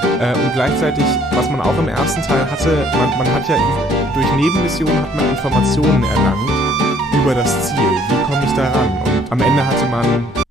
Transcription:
Already playing: G1
0.02 D3 F3 A#3 D4 G4 G5
0.34 D3 F3 A#3 D4 G4 G5
0.57 F5
0.66 D2 D3 A3 C4 F#4 A4
0.71 F#5
0.98 D3 A3 C4 F#4 A4 F#5
1.20 F5
1.31 D3 A3 C4 F#4 A4 F#5
1.64 G1 D3 F3 A#3 D4 G4
1.97 D3 F3 A#3 D4 G4 G5
2.16 E5
2.28 D3 F3 A#3 D4 G4 F5
2.47 D#5
2.60 D2 D3 F3 A#3 D4 G4 D5
2.79 F5
2.93 D3 F3 A#3 D4 G4 A5
3.12 F#5
3.25 D3 F3 A#3 D4 G4 G5
3.46 A5
3.57 G1 D3 F3 A#3 D4 G4 A#5
3.78 D5
3.89 D3 F3 A#3 D4 G4 F5
4.10 A5
4.23 D3 F3 A#3 D4 G4 A#5
4.42 D6
4.55 G1 D3 F3 B3 D4 G4
4.87 D3 F3 B3 D4 G4 G5
5.07 E5
5.19 D3 F3 B3 D4 G4 F5
5.38 G5
5.50 C2 C3 G3 A#3 D#4 G4 A5
5.83 C3 G3 A#3 D#4 G4
6.02 C6
6.15 C3 G3 A#3 D#4 G4 A#5
6.34 C6
6.47 D2 D3 A3 C4 F#4 A4 D6
6.80 D3 A3 C4 F#4 A4
6.99 A#5
7.12 D3 A3 C4 F#4 A4 A5
7.31 F#5
7.44 G1 D3 F3 A#3 D4 G4 F5
7.66 G5
7.77 D3 F3 A#3 D4 G4 A#5
7.97 G#5
8.09 D3 F3 A#3 D4 G4 A5
8.31 F5
8.42 D2 D3 A3 C4 F#4 A4 A5
8.63 F#5
8.74 D3 A3 C4 F#4 A4
9.06 D3 A3 C4 F#4 A4
9.39 G1 D3 F3 A#3 D4 G4 A#5
9.60 G5
9.70 D3 F3 A#3 D4 G4
10.02 D3 F3 A#3 D4 G4
10.35 D2 D3 F3 A#3 D4 G4 D6

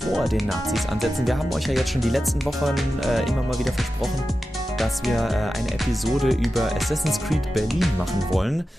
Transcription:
Already playing: D#2 B3
0.01 C#3, open hi-hat, mid tom, shaker
0.14 D#4, closed hi-hat, shaker
0.26 kick, closed hi-hat, shaker
0.40 finger snap, shaker
0.51 C#4, open hi-hat, shaker
0.65 D#2 D#3, closed hi-hat, shaker
0.76 G#3, kick, clap, closed hi-hat, shaker
0.90 shaker
1.01 F#2 D#3, finger snap, open hi-hat, mid tom, shaker
1.15 D#3, closed hi-hat, shaker
1.27 D#2 D#3, kick, closed hi-hat, shaker
1.40 D#3, shaker
1.52 open hi-hat, shaker
1.65 finger snap, kick, closed hi-hat, mid tom, shaker
1.77 F#3, kick, clap, closed hi-hat, shaker
1.91 shaker
2.02 C#3, open hi-hat, mid tom, shaker
2.16 D#4, closed hi-hat, shaker
2.28 kick, closed hi-hat, shaker
2.41 finger snap, shaker
2.53 D#2 C#3, open hi-hat, shaker
2.66 D#4, closed hi-hat, shaker
2.78 A#3, kick, clap, closed hi-hat, shaker
2.91 high tom, shaker
3.03 D#1 D#4, finger snap, open hi-hat, mid tom, shaker
3.16 D#2 A#3, closed hi-hat, mid tom, shaker
3.28 G#1 G#3, kick, closed hi-hat, shaker
3.42 G#3
3.53 open hi-hat, shaker
3.67 finger snap, kick, closed hi-hat, mid tom, shaker
3.79 B3, kick, clap, closed hi-hat, shaker
4.04 F#3, open hi-hat, mid tom, shaker
4.17 G#4, closed hi-hat, shaker
4.29 kick, closed hi-hat, shaker
4.43 finger snap, shaker
4.54 F#4, open hi-hat, shaker
4.68 G#1 G#3, closed hi-hat, shaker
4.79 C#4, kick, clap, closed hi-hat, shaker
4.93 shaker
5.04 B1 G#3, finger snap, open hi-hat, mid tom, shaker
5.18 G#3, closed hi-hat, shaker
5.30 G#1 G#3, kick, closed hi-hat, shaker
5.44 G#3
5.55 open hi-hat, shaker
5.69 finger snap, kick, closed hi-hat, mid tom, shaker
5.80 B3, kick, clap, closed hi-hat, shaker
6.06 F#3, open hi-hat, mid tom, shaker
6.19 G#4, closed hi-hat, shaker
6.31 kick, closed hi-hat, shaker
6.44 finger snap, shaker
6.56 G#1 F#4, open hi-hat, shaker
6.69 G#3, closed hi-hat, shaker
6.81 C#4, kick, clap, closed hi-hat, shaker
6.95 shaker
7.06 G#2 G#3, finger snap, open hi-hat, shaker
7.20 G#1 G#3, closed hi-hat, shaker
7.32 F#1 F#3, kick, closed hi-hat, shaker
7.46 F#3
7.57 open hi-hat, shaker
7.71 finger snap, kick, closed hi-hat, mid tom, shaker
7.82 A#3, kick, clap, closed hi-hat, shaker
8.07 F3, open hi-hat, mid tom, shaker
8.21 F#4, closed hi-hat, shaker
8.32 kick, closed hi-hat, shaker

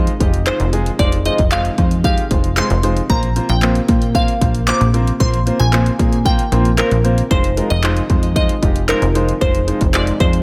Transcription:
Already playing: C3 D#3 F3 G#3 D#4 C5 D#5
0.07 closed hi-hat
0.20 F1 G#3 D#4 F4 G4, kick, closed hi-hat
0.34 closed hi-hat
0.46 G#3 D#4 F4 C5, clap, closed hi-hat
0.60 F1, closed hi-hat
0.73 G#3 D#4 F4 G#4, closed hi-hat
0.86 closed hi-hat
0.99 F1 G#3 D#4 F4 C5 D5, kick, closed hi-hat
1.12 closed hi-hat
1.25 G#3 D#4 F4 C5 D#5, closed hi-hat
1.38 F1, kick, closed hi-hat
1.51 G#3 D#4 F4 C5 F5, clap, closed hi-hat
1.65 closed hi-hat
1.78 F2 G#3 D#4 F4 C5, kick, closed hi-hat
1.91 closed hi-hat
2.04 G#3 D#4 F4 G4 F5, kick, closed hi-hat
2.18 closed hi-hat
2.31 F1 G#3 D#4 F4 C5, kick, closed hi-hat
2.44 closed hi-hat
2.57 G#3 D#4 F4 C5 C6, clap, closed hi-hat
2.70 F1, closed hi-hat
2.83 G#3 D#4 F4 C5, closed hi-hat
2.97 closed hi-hat
3.10 A#1 A#3 C4 F4 C5 A#5, kick, closed hi-hat
3.23 closed hi-hat
3.36 A#3 C4 F4 C5, closed hi-hat
3.49 A#1 G5, closed hi-hat
3.62 A#3 C4 F4 C5, clap, closed hi-hat
3.75 closed hi-hat
3.88 A#2 A#3 C4 F4 C5, kick, closed hi-hat
4.02 closed hi-hat
4.15 A#3 C4 F4 C5 F5, kick, closed hi-hat
4.28 closed hi-hat
4.41 A#1 A#3 C4 F4 C5, kick, closed hi-hat
4.55 closed hi-hat
4.67 A#3 C4 F4 C5 D6, clap, closed hi-hat
4.81 A#1, closed hi-hat
4.94 A#3 C4 F4 C5, closed hi-hat
5.07 closed hi-hat
5.20 A#1 D#3 A#3 C4 F4 C5 C6, kick, closed hi-hat
5.34 closed hi-hat
5.46 A#3 C4 F4 C5, closed hi-hat
5.60 A#1 G#5, closed hi-hat
5.73 A#3 C4 F4 C5, clap, closed hi-hat
5.86 closed hi-hat
5.99 A#2 A#3 C4 F4 G#4, kick, closed hi-hat
6.13 closed hi-hat
6.25 A#3 C4 F4 C5 G5, kick, closed hi-hat
6.39 closed hi-hat
6.52 A#1 A#3 C4 F4 C5, closed hi-hat
6.65 closed hi-hat
6.78 A#3 C4 F4 A#4 C5, clap, closed hi-hat
6.91 A#1, closed hi-hat
7.04 A#3 C4 F4 C5, closed hi-hat
7.18 closed hi-hat
7.31 F1 C3 F3 G#3 D#4 F4 C5, kick, closed hi-hat
7.44 closed hi-hat
7.57 G#3 D#4 F4 A#4, closed hi-hat
7.70 F1 D#5, closed hi-hat
7.83 G#3 D#4 F4 C5, clap, closed hi-hat
7.97 closed hi-hat
8.09 F2 G#3 D#4 F4 C5, kick, closed hi-hat
8.23 closed hi-hat
8.36 G#3 D#4 F4 C5 D#5, kick, closed hi-hat
8.49 closed hi-hat
8.62 F1 G#3 D#4 F4 G4, kick, closed hi-hat
8.76 closed hi-hat
8.88 G#3 D#4 F4 A#4 C5, clap, closed hi-hat
9.02 F1, closed hi-hat
9.15 G#3 D#4 F4 C5, closed hi-hat
9.29 closed hi-hat
9.41 F1 G#3 D#4 F4 C5, kick, closed hi-hat
9.55 closed hi-hat
9.67 G#3 D#4 F4 C5, closed hi-hat
9.81 F1, kick, closed hi-hat
9.94 G#3 D#4 F4 C5 D5, clap, closed hi-hat
10.07 closed hi-hat
10.20 F2 G#3 D#4 F4 C5, kick, closed hi-hat
10.33 closed hi-hat

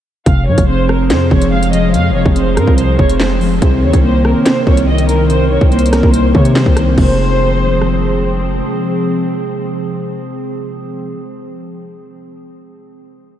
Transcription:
0.26 F1 C3 F3 C4 G#4 F5, kick, closed hi-hat
0.47 G#2 F3 C#5
0.58 F1, kick, closed hi-hat
0.68 C4 C5
0.89 A#4 C5, cross-stick
1.10 F2 C3 C5, snare, clap, closed hi-hat
1.31 F1 F3 C#5, kick
1.42 closed hi-hat
1.52 G#3 F5
1.63 closed hi-hat
1.73 F3 D#5, closed hi-hat
1.94 F2 C3 F5, closed hi-hat
2.10 F1
2.15 F3 C#5
2.26 F1, kick
2.36 C4 C5, closed hi-hat
2.57 G#2 A#4 C5, cross-stick, closed hi-hat
2.67 C2, kick
2.78 C3 C5, closed hi-hat
2.99 F1 F3 C#5, kick
3.09 closed hi-hat
3.20 G#3 C5, snare, clap
3.41 F3, open hi-hat
3.62 C2 C3 D#3 A#4 C5, kick, closed hi-hat
3.83 D#2 D#3 C#5
3.93 C2, kick, closed hi-hat
4.04 A#3 C5
4.25 C4 A#4, cross-stick
4.46 C3 C5, snare, clap, closed hi-hat
4.67 C2 D#3 C#5, kick
4.77 closed hi-hat
4.88 G3 D#5
4.98 closed hi-hat
5.09 D#3 A#4, closed hi-hat
5.30 C3 C5, closed hi-hat
5.51 D#3 C#5
5.61 C2, kick
5.72 A#3 C5, closed hi-hat
5.79 closed hi-hat
5.86 closed hi-hat
5.93 C4 A#4, cross-stick, snare, closed hi-hat
6.03 C2, kick
6.14 C3 C5, closed hi-hat
6.35 C3 D#3 C#5, kick
6.45 closed hi-hat
6.56 G3 C5, snare, clap
6.66 C2, kick
6.77 D#3, cross-stick, closed hi-hat
6.92 C3
6.96 F1 F3 G#3 C4 G#4 C5, kick, crash
7.04 C4
7.81 cross-stick

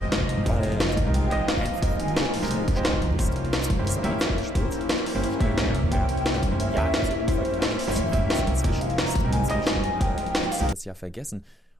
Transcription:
Already playing: F3 G#3 A#3 C4 D#4 F4 G4 A#4 C5 D#5
0.12 F1, snare, closed hi-hat
0.21 kick
0.29 closed hi-hat
0.38 G#1
0.45 F1 G#3 C4 D#4 G4 A#4 D#5, kick, closed hi-hat
0.63 closed hi-hat
0.72 closed hi-hat
0.80 snare, closed hi-hat
0.89 closed hi-hat
0.97 kick, closed hi-hat
1.05 C2 G#3 C4 D#4 G4 A#4
1.14 G5, closed hi-hat
1.30 G#1 G#3 C4 D#4 G4 D#5, closed hi-hat
1.48 F5, snare, closed hi-hat
1.57 kick
1.66 closed hi-hat
1.81 G3 G#3 C4 D#4 A#4 D#5, kick, closed hi-hat
2.00 G#5, closed hi-hat
2.08 closed hi-hat
2.16 snare, closed hi-hat
2.25 closed hi-hat
2.34 open hi-hat
2.42 C2 G#3 C4 D#4 G4 A#4
2.51 closed hi-hat
2.68 kick, closed hi-hat
2.76 G#3 C4 D#4 G4 C5
2.85 C2, snare, closed hi-hat
2.93 kick
3.02 C#4 E4, closed hi-hat
3.10 E2
3.18 C2 A#3 C#4 E4 G4 C5, kick, closed hi-hat
3.36 closed hi-hat
3.45 closed hi-hat
3.53 snare, closed hi-hat
3.62 closed hi-hat
3.70 kick, closed hi-hat
3.78 G1 A#3 C#4 E4 G4 C5
3.87 closed hi-hat
4.03 E2 A#3 C#4 E4 G4 E5, closed hi-hat
4.21 snare, closed hi-hat
4.30 kick
4.38 closed hi-hat
4.54 A#3 C#4 E4 G4 C5, kick, closed hi-hat
4.72 closed hi-hat
4.81 closed hi-hat
4.89 snare, closed hi-hat
4.98 closed hi-hat
5.06 open hi-hat
5.14 G1 A#3 C#4 E4 G4 C5
5.24 closed hi-hat
5.39 A#3 C#4 E4 G4 E5, kick, closed hi-hat
5.57 C2, snare, closed hi-hat
5.66 kick
5.75 closed hi-hat
5.83 E2
5.91 C2 A#3 C#4 E4 G4 C5 G5, kick, closed hi-hat
6.09 closed hi-hat
6.17 closed hi-hat
6.26 snare, closed hi-hat
6.34 closed hi-hat
6.43 kick, closed hi-hat
6.51 G1 A#3 C#4 E4 G4 C5
6.60 E5, closed hi-hat
6.76 E2 A#3 C#4 E4 G4 E5, closed hi-hat
6.94 snare, closed hi-hat
7.02 kick
7.11 closed hi-hat
7.27 A#3 C#4 E4 G4 C5, kick, closed hi-hat
7.45 closed hi-hat
7.54 closed hi-hat
7.62 snare, closed hi-hat
7.71 closed hi-hat
7.79 open hi-hat
7.87 G1 A#3 C#4 E4 G4 C5, snare
7.96 E2 E5, closed hi-hat
8.12 G1 A#3 C#4 E4 G4 E5, kick, closed hi-hat
8.30 G5, snare, closed hi-hat
8.39 kick
8.47 C2, closed hi-hat
8.63 F1 F3 G#3 A#3 C4 D#4 F4 G4 A#4 D#5, kick, closed hi-hat
8.81 F5, closed hi-hat
8.90 closed hi-hat
8.98 A#5, snare, closed hi-hat
9.07 closed hi-hat
9.15 kick, closed hi-hat
9.23 C2 G#3 C4 D#4 G4 A#4
9.32 G#5, closed hi-hat
9.48 G#1 G3 G#3 C4 D#4 D#5, closed hi-hat
9.66 G#5, snare, closed hi-hat
9.75 kick
9.84 closed hi-hat
9.99 G#3 C4 D#4 G4 A#4 G5, kick, closed hi-hat
10.18 closed hi-hat
10.26 closed hi-hat
10.35 snare, closed hi-hat
10.43 closed hi-hat
10.51 F5, open hi-hat
10.60 C2 G#3 C4 D#4 G4 A#4
10.69 closed hi-hat

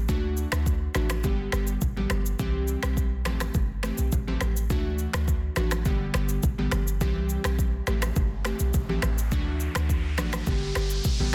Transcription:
Already playing: A1
0.08 D2 E3 A3 D4 F#4, kick, low conga, shaker
0.37 shaker
0.52 D2 E3 A3 D4 F#4, finger snap, cross-stick, shaker
0.66 kick, shaker
0.95 A1 E3 A3 D4 F#4, finger snap, cross-stick, high conga, shaker
1.10 finger snap, cross-stick, high conga, shaker
1.24 G1 D3 G3 B3 G4, kick, low conga, shaker
1.52 G1 D3 G3 B3 G4, finger snap, cross-stick, shaker
1.67 shaker
1.81 A1, kick, low conga, shaker
1.96 D3 G3 B3 G4, high conga
2.10 G1, finger snap, cross-stick, high conga, shaker
2.26 shaker
2.39 C2 E3 G3 C4 G4, kick, low conga, shaker
2.68 shaker
2.83 B1 E3 G3 C4 G4, finger snap, cross-stick, shaker
2.97 kick, shaker
3.25 A1 E3 A3 C4 G4, finger snap, cross-stick, high conga, shaker
3.40 finger snap, cross-stick, high conga, shaker
3.54 G1, kick, low conga, shaker
3.83 E3 A3 C4 G4, finger snap, cross-stick, shaker
3.98 B1, shaker
4.12 A1, kick, low conga, shaker
4.27 E3 A3 C4 G4, high conga
4.41 A1, finger snap, cross-stick, high conga, shaker
4.57 shaker
4.70 D2 E3 A3 D4 F#4, kick, low conga, shaker
4.99 shaker
5.13 D2 E3 A3 D4 F#4, finger snap, cross-stick, shaker
5.28 kick, shaker
5.56 A1 E3 A3 D4 F#4, finger snap, cross-stick, high conga, shaker
5.71 finger snap, cross-stick, high conga, shaker
5.85 G1 D3 G3 B3 G4, kick, low conga, shaker
6.14 G1 D3 G3 B3 G4, finger snap, cross-stick, shaker
6.29 shaker
6.43 A1, kick, low conga, shaker
6.58 D3 G3 B3 G4, high conga
6.71 G1, finger snap, cross-stick, high conga, shaker
6.88 shaker
7.01 C2 E3 G3 C4 G4, kick, riser, low conga, shaker
7.29 shaker
7.44 B1 E3 G3 C4 G4, finger snap, cross-stick, shaker
7.59 kick, shaker
7.87 A1 E3 A3 C4 G4, finger snap, cross-stick, high conga, shaker
8.02 finger snap, cross-stick, high conga, shaker
8.16 G1, kick, low conga, shaker
8.45 E3 A3 C4 G4, finger snap, cross-stick, shaker
8.59 B1, shaker
8.74 A1, kick, low conga, shaker
8.89 E3 A3 C4 G4, high conga
9.02 A1, finger snap, cross-stick, high conga, shaker
9.18 shaker
9.31 D2 E3 A3 D4 F#4, kick, low conga, shaker
9.60 shaker
9.75 D2 E3 A3 D4 F#4, finger snap, cross-stick, shaker
9.89 kick, shaker
10.18 A1 E3 A3 D4 F#4, finger snap, cross-stick, high conga, shaker
10.33 finger snap, cross-stick, high conga, shaker
10.47 G1 D3 G3 B3 G4, kick, low conga, shaker
10.75 G1 D3 G3 B3 G4, finger snap, cross-stick, shaker
10.90 shaker
11.04 kick, low conga, shaker
11.20 A1 D3 G3 B3 G4, high conga

